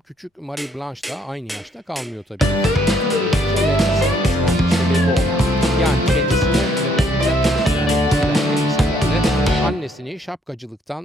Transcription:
0.57 closed hi-hat medium
1.03 closed hi-hat medium
1.49 closed hi-hat medium
1.96 closed hi-hat medium
2.41 2.51 G1 medium
2.41 3.57 G2 medium
2.41 2.65 G3 medium
2.41 2.65 D4 medium
2.41 2.66 G4 medium
2.41 2.63 B4 medium
2.41 2.65 D5 medium
2.41 kick loud
2.41 closed hi-hat medium
2.64 2.74 G1 medium
2.64 2.88 G4 soft
2.64 2.88 B4 soft
2.64 3.17 B4 medium
2.64 kick medium
2.64 closed hi-hat medium
2.69 2.87 D4 soft
2.75 2.95 G1 medium
2.75 kick medium
2.87 3.56 G3 medium
2.87 3.33 B3 medium
2.87 3.57 D4 medium
2.87 3.56 G4 medium
2.87 3.55 B4 medium
2.87 snare loud
2.87 closed hi-hat medium
3.10 3.78 G3 medium
3.10 closed hi-hat medium
3.17 3.36 A4 medium
3.33 4.10 G1 loud
3.33 4.01 B3 medium
3.33 3.57 D5 medium
3.33 kick loud
3.33 closed hi-hat medium
3.56 3.81 D4 soft
3.56 3.80 G4 soft
3.56 3.79 B4 medium
3.56 4.04 E5 loud
3.56 closed hi-hat medium
3.79 4.04 G3 medium
3.79 4.03 D4 medium
3.79 snare loud
3.79 closed hi-hat medium
3.83 4.03 G4 medium
3.83 4.00 B4 medium
3.91 snare soft
4.01 4.25 B3 medium
4.01 4.25 D4 soft
4.01 4.26 G4 soft
4.01 4.25 B4 soft
4.01 4.96 D5 medium
4.01 closed hi-hat medium
4.25 4.44 F1 medium
4.25 5.40 F2 medium
4.25 4.48 F3 medium
4.25 4.49 A3 medium
4.25 4.49 C4 medium
4.25 4.47 F4 medium
4.25 4.46 C5 medium
4.25 kick loud
4.25 closed hi-hat medium
4.47 4.58 F2 medium
4.47 4.70 C4 soft
4.47 4.71 F4 soft
4.47 4.71 C5 medium
4.47 kick medium
4.47 closed hi-hat medium
4.59 5.07 F2 medium
4.59 kick medium
4.70 5.39 A3 medium
4.70 5.40 C4 medium
4.70 5.39 F4 medium
4.70 5.38 C5 medium
4.70 snare loud
4.70 closed hi-hat medium
4.94 5.61 F3 medium
4.94 5.81 C5 medium
4.94 closed hi-hat medium
5.16 5.26 F1 medium
5.16 5.84 A3 medium
5.16 kick loud
5.16 closed hi-hat medium
5.39 5.96 C2 medium
5.39 5.61 C4 soft
5.39 5.62 F4 soft
5.39 5.62 C5 medium
5.39 kick medium
5.39 closed hi-hat medium
5.61 6.08 F3 medium
5.61 5.84 A3 medium
5.61 5.85 C4 medium
5.61 5.85 F4 medium
5.61 5.83 C5 medium
5.61 snare loud
5.61 closed hi-hat medium
5.84 6.08 A3 medium
5.84 6.06 C4 soft
5.84 6.07 F4 soft
5.84 6.07 C5 medium
5.84 closed hi-hat medium
6.06 6.17 C2 medium
6.06 6.30 C3 medium
6.06 6.30 E3 medium
6.06 6.30 G3 medium
6.06 6.30 C4 medium
6.06 6.28 E4 medium
6.06 6.27 C5 medium
6.06 6.32 C5 medium
6.06 kick loud
6.06 closed hi-hat medium
6.28 6.40 C2 loud
6.28 6.50 G3 soft
6.28 6.52 C4 soft
6.28 6.52 E4 soft
6.28 7.01 B4 medium
6.28 6.52 C5 medium
6.28 kick medium
6.28 closed hi-hat medium
6.42 6.61 C2 medium
6.42 kick medium
6.52 7.20 G3 medium
6.52 7.21 C4 medium
6.52 7.21 E4 medium
6.52 snare loud
6.52 closed hi-hat medium
6.75 7.42 E3 medium
6.75 closed hi-hat medium
6.98 7.55 C2 loud
6.98 7.66 G3 medium
6.98 7.20 D5 medium
6.98 kick loud
6.98 closed hi-hat medium
7.20 7.41 G3 soft
7.20 7.43 C4 soft
7.20 7.44 E4 medium
7.20 7.44 C5 medium
7.20 7.68 E5 loud
7.20 closed hi-hat medium
7.42 7.65 E3 medium
7.42 7.66 G3 soft
7.42 7.67 C4 medium
7.42 7.67 E4 medium
7.42 7.66 C5 medium
7.42 snare loud
7.42 closed hi-hat medium
7.56 snare soft
7.65 8.04 D2 loud
7.65 7.86 D3 medium
7.65 7.90 F#4 soft
7.65 7.86 D5 medium
7.65 7.89 D5 soft
7.65 kick loud
7.65 closed hi-hat medium
7.70 7.89 D4 soft
7.87 8.12 D3 medium
7.87 8.12 A3 medium
7.87 8.12 D4 medium
7.87 8.52 D5 medium
7.87 closed hi-hat medium
7.91 8.11 F#4 medium
7.91 8.10 D5 medium
8.11 8.21 D3 medium
8.11 8.35 D4 soft
8.11 8.35 F#4 soft
8.11 8.34 D5 medium
8.11 kick medium
8.11 closed hi-hat medium
8.23 8.70 D3 medium
8.23 kick medium
8.34 9.02 A3 medium
8.34 9.03 D4 medium
8.34 9.02 F#4 medium
8.34 9.00 D5 medium
8.34 snare loud
8.34 closed hi-hat medium
8.56 9.24 D3 medium
8.56 closed hi-hat medium
8.79 8.89 D2 medium
8.79 9.46 A3 medium
8.79 kick loud
8.79 closed hi-hat medium
9.01 9.21 A1 medium
9.01 9.24 D4 soft
9.01 9.25 F#4 medium
9.01 9.24 D5 medium
9.01 kick medium
9.01 closed hi-hat medium
9.23 9.46 C2 medium
9.23 9.44 D3 medium
9.23 9.47 A3 medium
9.23 9.47 D4 medium
9.23 9.47 F#4 medium
9.23 9.48 D5 medium
9.23 snare loud
9.23 closed hi-hat medium
9.46 9.68 D2 medium
9.46 9.65 D3 medium
9.46 9.65 F#3 medium
9.46 9.65 A3 medium
9.46 9.66 D4 medium
9.46 9.66 F#4 medium
9.46 9.66 D5 medium
9.46 kick loud
9.46 crash medium

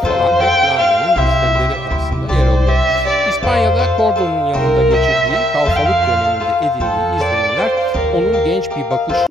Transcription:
0.03 0.51 F2 medium
0.03 0.39 F4 medium
0.03 0.39 A4 medium
0.03 0.42 C5 loud
0.03 0.41 C5 medium
0.03 0.41 F5 medium
0.40 0.60 F4 medium
0.40 0.61 A4 medium
0.40 0.61 C5 medium
0.40 0.61 F5 medium
0.40 0.78 G5 loud
0.62 0.78 A4 soft
0.62 0.78 C5 soft
0.62 0.79 F5 medium
0.79 0.98 F4 medium
0.79 0.98 A4 medium
0.79 0.99 C5 medium
0.79 1.19 F5 medium
0.79 0.98 F5 medium
0.99 1.16 A4 soft
0.99 1.16 C5 soft
0.99 1.16 F5 medium
1.16 1.65 C2 medium
1.16 1.52 E4 medium
1.16 1.53 G4 medium
1.16 1.54 C5 medium
1.16 1.54 E5 medium
1.16 1.92 E5 medium
1.54 1.73 E4 medium
1.54 1.73 G4 medium
1.54 1.73 C5 medium
1.54 1.72 E5 medium
1.73 1.90 G4 soft
1.73 1.90 C5 soft
1.73 1.91 E5 soft
1.90 2.09 D2 medium
1.90 2.11 E4 medium
1.90 2.11 G4 medium
1.90 2.11 C5 medium
1.90 2.10 E5 medium
2.11 2.27 C2 medium
2.11 2.28 G4 soft
2.11 2.28 C5 soft
2.11 2.29 E5 soft
2.28 2.79 C2 medium
2.28 2.65 D4 medium
2.28 2.66 G4 medium
2.28 2.67 C5 medium
2.28 2.67 D5 medium
2.34 2.70 C5 medium
2.67 3.04 D4 medium
2.67 3.04 G4 medium
2.67 3.05 C5 medium
2.67 3.05 D5 medium
2.67 3.05 E5 loud
3.05 3.25 D4 medium
3.05 3.25 G4 medium
3.05 3.25 C5 soft
3.05 3.24 D5 medium
3.05 3.40 D5 medium
3.25 3.42 G4 soft
3.25 3.43 C5 soft
3.25 3.42 D5 soft
3.43 3.91 F2 medium
3.43 3.78 F4 medium
3.43 3.78 A4 medium
3.43 4.13 C5 medium
3.43 3.79 C5 medium
3.43 3.79 F5 medium
3.79 3.99 F4 medium
3.79 3.98 A4 medium
3.79 3.97 C5 medium
3.79 3.97 F5 medium
3.98 4.15 A4 soft
3.98 4.15 C5 medium
3.98 4.16 F5 medium
4.16 4.53 F4 medium
4.16 4.53 A4 medium
4.16 4.54 C5 medium
4.16 4.54 F5 medium
4.53 5.04 C2 medium
4.53 4.89 A#4 medium
4.53 4.95 A#4 medium
4.53 4.91 C5 medium
4.53 4.90 E5 medium
4.53 4.91 G5 medium
4.91 5.11 A#4 medium
4.91 5.11 C5 medium
4.91 5.10 E5 medium
4.91 5.30 E5 loud
4.91 5.09 G5 medium
5.10 5.27 C5 soft
5.10 5.27 E5 soft
5.10 5.28 G5 soft
5.28 5.65 A#4 soft
5.28 5.65 C5 medium
5.28 5.66 E5 medium
5.28 5.66 G5 medium
5.33 5.72 E5 medium
5.65 6.17 F2 medium
5.65 6.02 F4 medium
5.65 6.02 A4 medium
5.65 6.02 C5 medium
5.65 6.03 F5 medium
5.71 5.78 F5 medium
5.76 5.87 G5 medium
5.86 6.45 F5 medium
6.02 6.24 F4 medium
6.02 6.24 A4 medium
6.02 6.24 C5 medium
6.02 6.23 F5 medium
6.24 6.40 A4 soft
6.24 6.40 C5 soft
6.24 6.41 F5 soft
6.40 6.62 F4 medium
6.40 6.62 A4 medium
6.40 6.62 C5 medium
6.40 6.61 F5 medium
6.62 6.79 A4 soft
6.62 6.80 C5 soft
6.62 6.80 F5 soft
6.80 7.30 F2 medium
6.80 7.18 A4 medium
6.80 7.19 C5 medium
6.80 7.19 F5 medium
6.80 7.20 G5 medium
6.85 7.22 A4 medium
7.19 7.55 A4 medium
7.19 7.55 C5 medium
7.19 7.60 D5 loud
7.19 7.56 F5 soft
7.19 7.56 G5 medium
7.56 7.77 A4 soft
7.56 7.77 C5 soft
7.56 7.98 C5 medium
7.56 7.76 F5 soft
7.56 7.75 G5 soft
7.77 7.93 C5 soft
7.77 7.94 F5 soft
7.77 7.95 G5 soft
7.94 8.44 D#2 medium
7.94 8.31 G4 medium
7.94 8.32 A#4 medium
7.94 8.72 A#4 medium
7.94 8.32 D#5 medium
7.94 8.33 F5 medium
8.33 8.69 G4 soft
8.33 8.70 A#4 soft
8.33 8.70 D#5 medium
8.33 8.71 F5 medium
8.70 8.91 G4 medium
8.70 8.91 A#4 medium
8.70 8.90 D#5 medium
8.70 8.89 F5 medium
8.91 9.09 A#4 soft
8.91 9.09 D#5 soft
8.91 9.09 F5 soft
9.09 9.27 F2 medium
9.09 9.27 F4 medium
9.09 9.27 A4 medium
9.09 9.27 C5 medium
9.09 9.27 F5 medium

